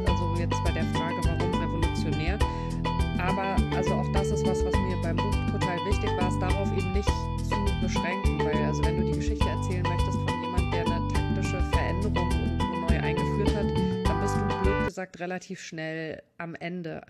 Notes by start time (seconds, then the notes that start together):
0.06 G1 G2 B4, muted nylon-string guitar stroke, kick, cross-stick, low agogo, maracas
0.21 maracas
0.35 B3, closed hi-hat, maracas
0.51 B4, cross-stick, low agogo
0.66 B3 G4, kick, maracas
0.80 D4, high conga, maracas
0.93 D3 B4, cross-stick, closed hi-hat, low conga, low agogo, maracas
0.97 B3
1.08 B4, maracas
1.22 G1 E4 G4, kick, maracas
1.40 G4 A4, cross-stick, low agogo
1.52 G1 D4 B4, closed hi-hat, high conga, maracas
1.83 D3 G4, kick, cross-stick, low agogo, maracas
1.98 high conga, low conga
2.12 G4, closed hi-hat, low conga
2.26 kick, maracas
2.40 E1 E2 E4 B4, kick, cross-stick, low agogo, maracas
2.70 B3, closed hi-hat, maracas
2.85 B4, cross-stick, low agogo, maracas
2.99 E4 G4, kick, maracas
3.15 high conga, maracas
3.28 G3 B3 B4, closed hi-hat, low conga, low agogo, maracas
3.44 B4
3.57 D2 D3 G4 A4, kick, high conga, maracas
3.72 A4, cross-stick, low agogo, maracas
3.87 D2 F#4 B4, closed hi-hat, high conga, maracas
4.03 maracas
4.16 A4, kick, cross-stick, low agogo, maracas
4.31 high conga, low conga, maracas
4.45 D4 F#4 A4, closed hi-hat, high conga, low conga, maracas
4.60 kick, maracas
4.74 G1 G2 B3 B4, kick, cross-stick, low agogo, maracas
4.90 D4, maracas
5.03 B3, closed hi-hat, maracas
5.18 B4, cross-stick, low agogo
5.32 D4 G4, kick, maracas
5.47 high conga, maracas
5.62 D3 B3 B4, cross-stick, closed hi-hat, low conga, low agogo, maracas
5.77 B4, maracas
5.91 G1 G4, kick, maracas
6.07 A4, cross-stick, low agogo
6.20 G1 D4 B4, closed hi-hat, high conga, maracas
6.48 G4, muted nylon-string guitar stroke, kick, cross-stick, low agogo, maracas
6.65 high conga
6.78 G4, closed hi-hat, low conga, maracas
6.94 kick, maracas
7.07 E1 E4 B4, muted nylon-string guitar stroke, kick, cross-stick, low agogo, maracas
7.23 maracas
7.37 B3, closed hi-hat, maracas
7.52 B4, cross-stick, low agogo
7.66 G4, kick, maracas
7.82 high conga, maracas
7.94 G3 B3 B4, closed hi-hat, low conga, low agogo, maracas
8.11 B4, maracas
8.24 D2 D3 G4 A4, kick, maracas
8.39 A4, cross-stick, low agogo
8.53 D2 F#4 B4, closed hi-hat, high conga
8.83 A4, kick, cross-stick, low agogo, maracas
8.98 high conga, low conga
9.12 D4, muted nylon-string guitar stroke, closed hi-hat, low conga, maracas
9.27 kick, maracas
9.40 G1 G2 D3 B3 D4 G4 B4, kick, cross-stick, low agogo, maracas
9.57 maracas
9.69 B3, closed hi-hat, maracas
9.85 B4, cross-stick, low agogo
9.99 B4, kick, maracas
10.14 high conga, maracas
10.28 B3 B4, cross-stick, closed hi-hat, low conga, low agogo, maracas
10.44 B4, maracas
10.57 G1 G4, muted nylon-string guitar stroke, kick, maracas
10.72 G4 A4, cross-stick, low agogo
10.86 G1 D4 B4, closed hi-hat, high conga, maracas
11.15 D3 G4, kick, cross-stick, low agogo, maracas
11.30 high conga, low conga
11.44 G4, closed hi-hat, low conga, maracas
11.59 kick, maracas
11.73 E1 E2 E4 B4, kick, cross-stick, low agogo, maracas
11.89 maracas
12.02 B3, closed hi-hat, maracas
12.16 B4, cross-stick, low agogo, maracas
12.31 E4 G4, kick, maracas
12.46 high conga, maracas
12.60 G3 B3 B4, closed hi-hat, low conga, low agogo, maracas
12.73 B4, maracas
12.88 D2 D3 G4 A4, kick, high conga, maracas
13.03 A4, low agogo, maracas
13.17 D2 F#4 B4, mid tom, high conga, maracas
13.34 maracas
13.46 E3 A4, kick, snare, low agogo, maracas
13.61 mid tom, high conga, low conga, maracas
13.75 F#3 A4, floor tom, high conga, low conga, maracas
13.91 floor tom, maracas
14.05 G1 G2 B3 D4 G4 B4, kick, cross-stick, low agogo, maracas
14.20 maracas
14.35 closed hi-hat, high conga, low conga, maracas
14.50 B4, cross-stick, low agogo
14.64 G1 D3 D4 G4 B4, kick, maracas
14.80 high conga, maracas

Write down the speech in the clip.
Also jetzt bei der Frage, warum revolutionär. Aber also auch das ist was, was mir beim Buch total wichtig war, es darauf eben nicht zu beschränken, weil also wenn du die Geschichte erzählen möchtest von jemand, der eine taktische Veränderung irgendwo neu eingeführt hat, dann bist du blöd gesagt relativ schnell am Ende.